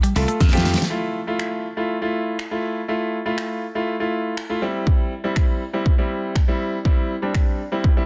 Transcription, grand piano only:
0.16 A3 F4 A4
0.53 A3 F4 G4
0.90 A3 E4 F4
1.27 A3 E4 F4
1.77 A3 E4 F4
2.01 A3 E4 F4
2.51 A3 E4 F4
2.88 A3 E4 F4
3.25 A3 E4 F4
3.75 A3 E4 F4
4.00 A3 E4 F4
4.49 A3 E4 F4
4.62 G3 C4 E4
5.24 G3 C4 E4
5.73 G3 C4 E4
5.98 G3 C4 E4
6.48 G3 C4 E4
6.85 G3 C4 E4
7.22 G3 C4 D4
7.72 G3 C4 E4
7.97 G3 C4 E4

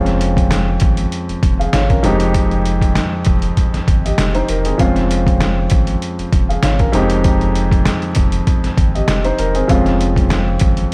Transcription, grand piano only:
Already playing: F2 G#3 C4 C#4 F4
1.59 G#4 F5
1.73 F4 C#5
1.90 C#4 A#4
2.03 F2 G#3 C4 D#4 G4
4.05 G4 D#5
4.35 D#4 C5
4.49 A#4
4.66 C4 G#4
4.78 F2 G#3 C4 C#4 F4
6.49 G#4 F5
6.63 F4 C#5
6.80 C#4 A#4
6.92 F2 G#3 C4 D#4 G4
8.95 G4 D#5
9.24 D#4 C5
9.39 A#4
9.55 C4 G#4
9.68 F2 G#3 C4 C#4 F4

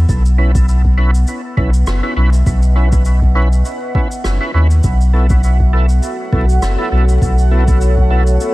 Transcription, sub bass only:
0.09 B1
1.57 B1
1.87 F#1
2.17 B1
2.46 B1
4.24 F#1
4.54 D#2
4.84 B1
6.33 B1
6.62 F#1
6.92 B1
7.22 B1

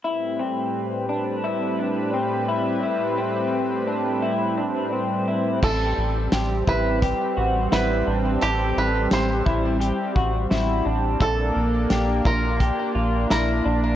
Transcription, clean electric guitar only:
0.04 E4
0.39 C4
1.09 D4
1.44 E4
1.79 D4
2.14 C4
2.48 E4
2.83 E4
3.18 C4
3.88 D4
4.23 E4
4.58 D4
4.93 C4
5.28 E4
5.63 A4
6.33 G4
6.67 E4
7.02 G4
7.37 F#4
7.72 E4
8.06 D4
8.41 A4
9.11 G4
9.46 E4
9.81 G4
10.16 F#4
10.51 E4
10.85 D4
11.20 A4
11.90 G4
12.25 F4
12.60 G4
12.95 F4
13.30 E4
13.65 D4

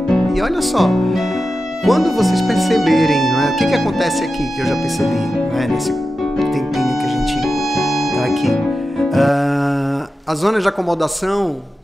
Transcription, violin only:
1.16 E5
1.84 F#5
2.86 A5
3.58 G#5
3.76 G#5
3.93 A5
4.29 G#5
6.74 F#5
7.43 G#5

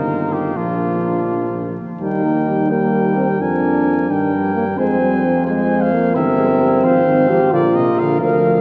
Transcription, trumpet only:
Already playing: A#4
0.33 G4
0.57 F4
2.01 G5
2.72 G5
3.42 G#5
4.11 G5
4.79 G#5
5.47 G#5
5.82 F5
6.16 E5
6.85 F5
7.53 D5
7.76 D#5
7.99 F5
8.21 F5

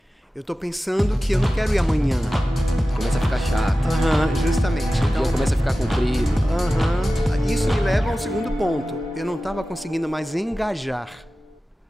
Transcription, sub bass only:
1.22 E1
1.33 E1
1.66 E1
1.78 E1
2.11 E1
2.23 E1
2.56 E1
2.68 E1
3.01 E1
3.13 E1
3.46 E1
3.57 E1
3.90 E1
4.02 E1
4.35 E1
4.47 E1
4.80 D1
4.92 D1
5.25 D1
5.36 D1
5.69 D1
5.81 D1
6.14 D1
6.26 D1
6.59 D1
6.71 D1
7.04 D1
7.16 D1
7.49 D1
7.60 D1
7.93 E1

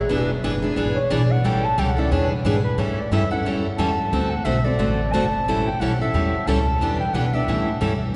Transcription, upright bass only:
0.09 E1
0.43 F#1
0.77 G#1
0.96 muted upright bass stroke
1.10 B1
1.45 A1
1.78 C#2
2.11 E2
2.44 G#2
2.77 A2
3.11 G2
3.44 F#2
3.78 E2
4.12 D2
4.45 B1
4.79 A1
5.13 F#1
5.46 A1
5.80 B1
6.14 E2
6.47 C#2
6.80 E2
7.13 B2
7.47 A2
7.81 G2

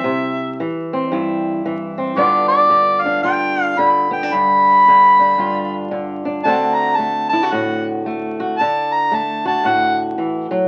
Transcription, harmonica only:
Already playing: E5
2.17 D5
2.48 D5
3.01 F5
3.22 G5
3.63 F5
3.79 B5
4.13 G5
4.33 B5
6.44 A5
6.75 A#5
6.96 A5
7.29 A5
7.52 F#5
8.58 A5
8.94 A#5
9.15 A5
9.47 A5
9.67 F#5

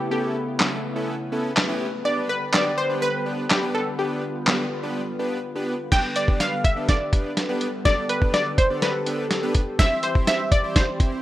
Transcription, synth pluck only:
Already playing: G4
0.11 G4
2.05 D5
2.29 B4
2.53 D5
2.78 C5
3.02 B4
3.50 G4
3.75 A4
3.99 G4
5.92 G5
6.16 D5
6.40 F5
6.64 E5
6.89 D5
7.85 D5
8.09 B4
8.34 D5
8.58 C5
8.82 B4
9.79 E5
10.03 C5
10.28 E5
10.52 D5
10.76 C5

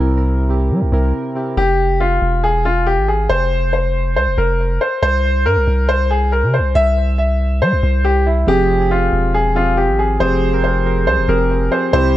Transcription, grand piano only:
1.57 G4
2.00 F4
2.44 G#4
2.65 F4
2.87 G4
3.08 G#4
3.29 C5
3.73 C5
4.16 C5
4.38 A#4
4.81 C5
5.03 C5
5.46 A#4
5.89 C5
6.11 G#4
6.32 A#4
6.54 C5
6.75 E5
7.18 E5
7.62 C5
8.05 G4
8.26 E4
8.48 G4
8.91 F4
9.34 G#4
9.56 F4
9.77 G4
9.99 G#4
10.20 C5
10.64 C5
11.07 C5
11.29 A#4
11.72 C5
11.93 C5

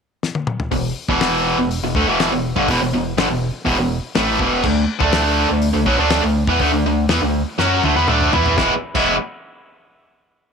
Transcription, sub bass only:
0.72 E1
1.09 E1
1.57 E1
1.81 E1
1.95 D2
2.06 E1
2.31 E1
2.57 G1
2.68 E1
2.82 E1
2.93 E1
3.16 G1
3.30 E1
3.67 E1
3.79 E1
4.17 A1
4.40 E1
4.64 D2
5.01 D2
5.51 D2
5.75 D2
5.86 B1
5.99 D2
6.24 D2
6.47 E2
6.60 D2
6.72 D2
6.84 D2
7.09 E2
7.22 D2
7.58 F#2
7.83 D2
7.96 E2
8.08 D2
8.34 E2
8.58 E1
8.95 E1

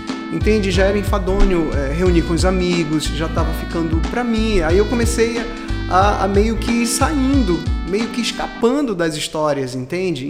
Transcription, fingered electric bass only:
0.41 G1
1.29 A1
1.74 A#1
2.07 B1
3.06 A1
3.93 B1
4.38 G#1
4.70 A1
5.69 G1
6.56 A1
7.02 A#1

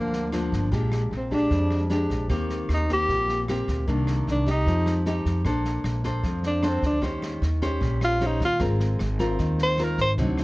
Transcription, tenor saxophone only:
Already playing: A#3
1.17 C4
1.34 D4
2.74 D#4
2.93 G4
4.31 D4
4.50 D#4
6.47 D4
6.68 C4
6.86 D4
8.05 F4
8.26 D#4
8.45 F4
9.63 C5
9.84 A#4
10.01 C5

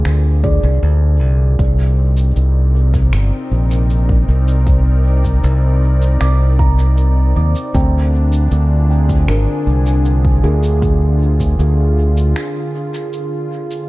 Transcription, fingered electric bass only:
0.05 D2
0.63 C2
0.83 D2
1.21 C2
1.59 C2
2.36 C2
3.13 G1
3.51 A#1
4.28 C2
5.44 C2
6.21 C2
7.36 D#2
7.75 D2
8.51 D2
9.28 G#1
9.67 C2
10.44 D2
11.59 D2

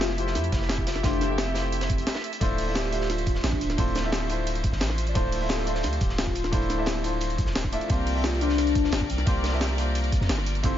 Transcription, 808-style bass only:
Already playing: F1
0.35 F2
0.52 F1
1.04 F1
2.41 D1
3.44 A1
3.61 D1
3.78 D1
4.73 G1
4.81 A1
5.15 D1
5.84 D2
6.01 D1
6.53 D1
7.38 C2
7.47 D1
7.90 C2
8.93 G1
9.10 C2
9.27 C2
10.21 F2
10.30 G1
10.64 F1

